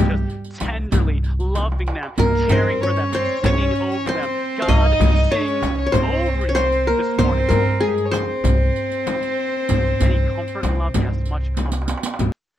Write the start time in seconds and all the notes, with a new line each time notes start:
Already playing: G3 G4
0.00 C2
0.30 riq, darbuka ka
0.44 riq, darbuka ka
0.60 C2, riq, darbuka tek, frame drum
0.92 C2, riq, frame drum, darbuka dum
1.23 riq, darbuka ka
1.40 riq, darbuka ka
1.55 riq, darbuka tek, frame drum
1.72 darbuka ka
1.87 riq, darbuka tek
2.03 darbuka ka
2.18 C2 A#3 A#4, riq, frame drum, darbuka dum
2.35 darbuka ka
2.49 G2 C4 C5, riq, frame drum, darbuka dum
2.80 C#4 C#5
2.96 riq, darbuka ka
3.12 C4 C5, riq, frame drum
3.43 C2 C#4 C#5, riq, frame drum, darbuka dum
3.75 riq, darbuka ka
3.91 C#5, riq, darbuka ka
4.05 C4 C5, riq, darbuka tek, frame drum
4.22 riq, darbuka ka
4.37 darbuka ka
4.62 F5
4.68 C2 D#4 D#5, riq, darbuka dum, frame drum
4.84 darbuka ka
5.00 C2, riq, darbuka dum, frame drum
5.15 D#5
5.31 C#4 C#5
5.47 riq, darbuka ka
5.62 C2, riq, darbuka tek, frame drum
5.78 C#5
5.86 C#5
5.92 C2 C4 C5, riq, frame drum, darbuka dum
6.25 riq, darbuka ka
6.41 riq
6.49 C#4 C#5
6.55 C4 C5, riq, darbuka tek, frame drum
6.72 riq, darbuka ka
6.87 A#3 A#4
7.18 C2 C4 C5, riq, frame drum, darbuka dum
7.35 darbuka ka
7.49 G2 A#4, riq, frame drum, darbuka dum
7.80 G#3 G#4
7.88 G4
7.94 G#4, riq, darbuka ka
8.06 C#5
8.11 C4 C5, riq, darbuka tek, frame drum
8.44 C2, riq, frame drum, darbuka dum
8.76 riq, darbuka ka
8.92 riq, darbuka ka
9.07 riq, darbuka tek, frame drum
9.23 riq, darbuka ka
9.39 darbuka ka
9.69 C2, riq, frame drum, darbuka dum
9.86 darbuka ka
10.00 C2, riq, frame drum, darbuka dum
10.33 darbuka ka
10.48 riq, darbuka ka
10.63 C2, riq, darbuka tek, frame drum
10.94 C2, riq, frame drum, darbuka dum
11.25 riq, darbuka ka
11.43 darbuka ka
11.57 riq, darbuka tek, frame drum
11.66 darbuka ka
11.72 riq, darbuka tek
11.82 darbuka ka
11.88 riq, darbuka tek
11.98 darbuka ka
12.03 riq, darbuka tek
12.14 darbuka ka
12.19 C2, riq, frame drum, darbuka dum